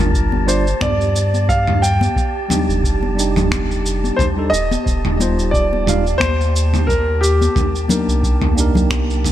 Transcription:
0.00 0.74 G1 loud
0.00 0.43 G3 medium
0.00 0.44 D4 medium
0.00 0.44 F4 medium
0.00 9.32 G4 medium
0.00 0.45 A#4 medium
0.00 0.51 A#4 medium
0.00 9.32 A5 medium
0.00 shaker soft
0.14 kick loud
0.14 shaker soft
0.32 high conga medium
0.46 0.64 G3 medium
0.46 0.64 D4 medium
0.46 0.65 F4 medium
0.46 0.83 C5 medium
0.46 0.65 D5 medium
0.46 shaker medium
0.67 shaker soft
0.81 2.09 G2 loud
0.81 1.51 D5 medium
0.81 finger snap medium
0.81 kick medium
0.81 mid tom medium
0.81 high conga medium
0.81 shaker soft
1.01 shaker soft
1.16 shaker medium
1.34 high conga medium
1.34 shaker soft
1.49 1.84 F5 loud
1.49 kick loud
1.49 shaker soft
1.67 mid tom medium
1.82 3.13 G5 loud
1.82 shaker medium
2.01 high conga medium
2.01 shaker soft
2.16 kick loud
2.16 shaker soft
2.49 3.13 G3 medium
2.49 3.14 D4 medium
2.49 3.14 D#4 medium
2.49 3.15 G4 medium
2.49 mid tom medium
2.49 high conga medium
2.49 low conga medium
2.49 shaker medium
2.69 4.12 F1 medium
2.69 shaker soft
2.84 kick medium
2.84 shaker soft
3.03 high conga medium
3.15 4.31 G3 medium
3.15 4.32 D4 medium
3.15 4.33 D#4 medium
3.19 4.34 G4 medium
3.19 shaker medium
3.36 mid tom medium
3.36 low conga medium
3.36 shaker soft
3.51 finger snap medium
3.51 kick medium
3.51 high conga medium
3.51 shaker soft
3.71 shaker soft
3.86 shaker medium
4.04 high conga medium
4.04 shaker soft
4.17 4.24 C5 loud
4.17 kick loud
4.17 mid tom medium
4.17 shaker soft
4.36 4.51 G3 medium
4.36 4.51 D4 medium
4.36 4.52 D#4 medium
4.36 4.52 A4 medium
4.50 4.77 D#1 medium
4.50 5.55 D#5 loud
4.50 shaker medium
4.71 high conga medium
4.71 shaker soft
4.86 6.14 D#1 medium
4.86 kick medium
4.86 shaker soft
5.05 mid tom medium
5.19 5.83 G3 medium
5.19 5.84 D#4 medium
5.19 5.84 F4 medium
5.19 5.85 C5 medium
5.19 high conga medium
5.19 shaker medium
5.39 shaker soft
5.51 6.22 D5 medium
5.51 kick medium
5.51 shaker soft
5.73 high conga medium
5.87 6.04 G3 medium
5.87 6.04 D#4 medium
5.87 6.05 F4 medium
5.87 6.05 F5 medium
5.87 mid tom medium
5.87 shaker medium
6.07 shaker soft
6.18 7.49 D#2 loud
6.18 6.83 C5 loud
6.18 finger snap medium
6.18 kick medium
6.18 high conga medium
6.22 shaker soft
6.41 shaker soft
6.56 shaker medium
6.73 mid tom medium
6.73 high conga medium
6.73 shaker soft
6.87 7.22 A#4 loud
6.87 kick loud
6.87 shaker soft
7.21 9.32 G4 medium
7.21 shaker medium
7.41 high conga medium
7.41 shaker soft
7.56 kick loud
7.56 mid tom medium
7.56 shaker soft
7.75 shaker soft
7.88 8.53 A#3 medium
7.88 8.53 D4 medium
7.88 8.54 D#4 medium
7.88 8.54 A#4 medium
7.88 high conga medium
7.88 low conga medium
7.88 shaker medium
8.08 9.32 C2 medium
8.08 shaker soft
8.23 kick medium
8.23 shaker soft
8.41 mid tom medium
8.41 high conga medium
8.55 9.32 A#3 medium
8.55 9.32 D4 medium
8.55 9.32 D#4 medium
8.55 shaker medium
8.60 9.32 A#4 medium
8.75 low conga medium
8.75 shaker soft
8.90 finger snap medium
8.90 kick medium
8.90 high conga medium
8.90 shaker soft
9.10 shaker soft
9.24 mid tom medium
9.24 shaker medium

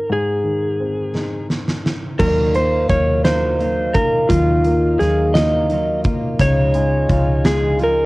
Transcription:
0.00 0.44 D#3 soft
0.00 0.80 C4 soft
0.00 0.40 D#4 soft
0.00 0.12 A#4 medium
0.09 2.15 G#2 medium
0.09 1.47 G#4 medium
0.44 1.80 D#3 soft
0.80 2.16 C4 soft
1.15 2.16 D#4 soft
1.15 snare soft
1.50 snare medium
1.68 snare medium
1.86 snare medium
2.18 2.85 D#2 medium
2.18 2.54 D#3 medium
2.18 2.88 D#3 medium
2.18 2.54 F#3 medium
2.18 6.36 F#3 medium
2.18 2.54 A#3 medium
2.18 6.37 A#3 medium
2.18 2.54 D#4 medium
2.18 2.53 F4 medium
2.18 2.55 A#4 medium
2.18 8.05 D#5 medium
2.18 6.36 F5 medium
2.18 kick loud
2.18 crash medium
2.54 3.23 A#3 medium
2.54 2.89 A#3 soft
2.54 2.89 D#4 soft
2.54 2.89 F4 soft
2.54 2.89 C5 medium
2.54 closed hi-hat soft
2.88 4.25 D#2 medium
2.88 3.58 D#3 medium
2.88 3.24 F#3 medium
2.88 3.24 A#3 medium
2.88 3.23 D#4 medium
2.88 3.23 F4 medium
2.88 3.24 C#5 medium
2.88 kick medium
2.88 closed hi-hat soft
3.24 3.60 D#3 soft
3.24 3.58 F#3 medium
3.24 3.94 A#3 medium
3.24 3.59 A#3 medium
3.24 3.59 D#4 medium
3.24 3.59 F4 medium
3.24 3.97 C5 medium
3.24 snare loud
3.24 closed hi-hat medium
3.59 4.28 D#3 soft
3.59 3.94 F#3 soft
3.59 3.95 A#3 medium
3.59 3.94 D#4 medium
3.59 3.93 F4 medium
3.59 closed hi-hat soft
3.94 4.63 A#3 medium
3.94 4.29 A#3 soft
3.94 4.29 D#4 soft
3.94 4.29 F4 soft
3.94 4.30 A#4 medium
3.94 kick medium
3.94 closed hi-hat soft
4.29 4.95 D#2 loud
4.29 4.64 D#3 medium
4.29 4.98 D#3 medium
4.29 4.64 F#3 medium
4.29 4.65 A#3 medium
4.29 4.64 D#4 medium
4.29 5.01 F4 medium
4.29 4.63 F4 medium
4.29 kick loud
4.29 closed hi-hat medium
4.64 5.33 A#3 medium
4.64 4.99 A#3 soft
4.64 5.00 D#4 soft
4.64 4.99 F4 soft
4.64 closed hi-hat soft
4.99 6.36 D#2 medium
4.99 5.68 D#3 medium
4.99 5.34 F#3 medium
4.99 5.35 A#3 medium
4.99 5.34 D#4 medium
4.99 5.34 F4 medium
4.99 5.32 G#4 medium
4.99 snare soft
4.99 closed hi-hat soft
5.34 5.71 D#3 medium
5.34 5.69 F#3 medium
5.34 6.03 A#3 medium
5.34 5.70 A#3 medium
5.34 5.70 D#4 medium
5.34 5.70 F4 medium
5.34 6.00 D#5 medium
5.34 snare loud
5.34 closed hi-hat medium
5.69 6.37 D#3 medium
5.69 6.05 F#3 medium
5.69 6.05 A#3 medium
5.69 6.05 D#4 medium
5.69 6.03 F4 medium
5.69 closed hi-hat soft
6.04 6.39 A#3 medium
6.04 6.40 A#3 soft
6.04 6.40 D#4 soft
6.04 6.40 F4 soft
6.04 kick medium
6.04 closed hi-hat soft
6.40 7.06 C#2 medium
6.40 8.05 C#3 medium
6.40 6.75 C#3 medium
6.40 8.05 C#3 medium
6.40 6.75 F3 medium
6.40 6.75 G#3 medium
6.40 6.75 D#4 medium
6.40 6.73 F4 medium
6.40 8.05 G#4 medium
6.40 7.49 C#5 medium
6.40 8.05 F5 medium
6.40 kick loud
6.40 closed hi-hat medium
6.74 7.44 G#3 medium
6.74 7.09 G#3 soft
6.74 7.10 D#4 soft
6.74 7.10 F4 soft
6.74 closed hi-hat soft
7.09 8.05 C#2 medium
7.09 7.45 F3 medium
7.09 7.44 G#3 medium
7.09 7.44 D#4 medium
7.09 7.78 F4 medium
7.09 7.43 F4 medium
7.09 kick medium
7.09 closed hi-hat soft
7.45 7.81 C#3 medium
7.45 7.78 F3 medium
7.45 8.05 G#3 medium
7.45 7.79 G#3 medium
7.45 7.80 D#4 medium
7.45 7.80 F4 medium
7.45 7.78 G#4 medium
7.45 snare loud
7.45 closed hi-hat medium
7.79 8.05 F3 medium
7.79 8.05 G#3 medium
7.79 8.05 D#4 medium
7.79 8.05 F4 medium
7.79 closed hi-hat soft
7.84 8.05 A#4 medium

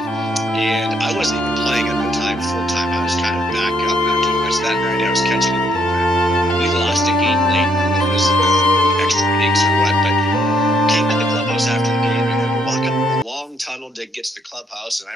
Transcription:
0.06 1.22 A2 soft
0.06 0.49 C#4 medium
0.06 1.25 E4 medium
0.06 1.25 G5 medium
0.48 0.88 E4 soft
0.86 2.38 D4 medium
1.23 2.40 D2 medium
1.23 2.38 F4 medium
1.23 2.02 F5 medium
2.00 2.40 G5 medium
2.38 3.52 F2 medium
2.38 3.52 C4 medium
2.38 3.51 F4 medium
2.38 3.51 A5 medium
3.49 4.64 D2 medium
3.49 4.62 F4 medium
3.49 5.74 A4 medium
3.49 4.62 C6 loud
4.62 5.76 C2 medium
4.62 5.77 E4 medium
4.62 5.77 A#5 loud
5.75 6.90 F2 medium
5.75 6.88 F4 medium
5.75 6.89 A4 medium
5.75 6.51 A5 loud
6.50 6.87 F5 medium
6.88 9.16 F#2 medium
6.88 7.27 D4 medium
6.88 8.03 D5 medium
6.88 8.02 A5 loud
7.25 7.66 C4 medium
7.64 9.16 D4 medium
8.00 8.40 C5 medium
8.00 9.15 C6 loud
8.39 8.79 A#4 medium
8.77 9.16 A4 medium
9.15 10.35 G2 medium
9.15 9.54 D4 medium
9.15 10.35 G4 medium
9.15 10.34 A#5 loud
9.55 9.96 D#4 medium
9.94 11.49 D4 medium
10.32 11.49 A2 medium
10.32 11.51 C5 medium
10.32 11.11 A5 loud
11.10 11.51 F5 loud
11.49 12.69 A#2 medium
11.49 13.22 C4 medium
11.49 12.72 A#4 medium
11.49 12.71 G5 medium
12.70 13.22 C3 medium
12.70 13.22 A4 medium
12.70 13.22 A5 medium

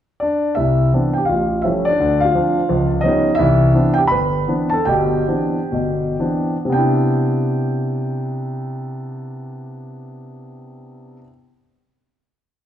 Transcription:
0.20 0.55 D4 medium
0.20 0.54 D5 medium
0.55 0.88 C2 medium
0.55 0.91 E4 medium
0.55 0.89 E5 medium
0.93 1.18 E3 soft
0.93 1.18 B3 soft
0.93 1.18 C4 soft
0.93 1.18 D4 soft
1.13 1.27 G5 medium
1.18 1.29 G4 soft
1.25 1.59 A1 medium
1.25 1.64 F5 medium
1.29 1.62 F4 medium
1.62 1.88 F3 soft
1.62 1.88 G3 soft
1.62 1.89 A3 soft
1.62 1.89 C#4 medium
1.62 1.70 E4 medium
1.62 1.67 E5 medium
1.85 2.21 D4 medium
1.85 2.22 D5 medium
2.00 2.30 D2 medium
2.00 2.30 D3 medium
2.20 2.88 F5 medium
2.25 2.90 F4 medium
2.35 2.59 F3 soft
2.35 2.59 C4 soft
2.35 2.59 D4 medium
2.69 3.00 C#2 medium
2.69 3.00 F3 medium
3.01 3.28 F3 soft
3.01 3.28 G3 soft
3.01 3.29 B3 soft
3.01 3.28 C#4 medium
3.01 3.39 D#5 medium
3.06 3.38 D#4 medium
3.35 3.93 E4 medium
3.35 3.97 E5 medium
3.39 3.70 C2 medium
3.39 3.70 E3 medium
3.74 3.99 E3 soft
3.74 3.99 B3 soft
3.74 3.99 C4 soft
3.74 3.99 D4 medium
3.94 3.99 G5 medium
3.98 4.03 G4 medium
4.07 4.43 G1 medium
4.07 4.44 B5 medium
4.12 4.46 B4 medium
4.47 4.74 E3 soft
4.47 4.75 B3 soft
4.47 4.75 C4 soft
4.47 4.75 D4 medium
4.70 4.84 A5 medium
4.74 4.86 A4 medium
4.85 5.22 G1 medium
4.85 5.22 B2 medium
4.85 6.51 G4 medium
4.85 6.49 G5 medium
5.28 5.58 E3 soft
5.28 5.58 B3 soft
5.28 5.58 C4 soft
5.28 5.58 D4 soft
5.72 6.14 G1 medium
5.72 6.14 B2 medium
6.19 6.55 E3 soft
6.19 6.55 B3 soft
6.19 6.55 C4 soft
6.19 6.56 D4 soft
6.65 11.16 C3 medium
6.69 11.20 B3 medium
6.69 11.19 G5 medium
6.74 11.24 D4 medium
6.78 11.29 E4 medium

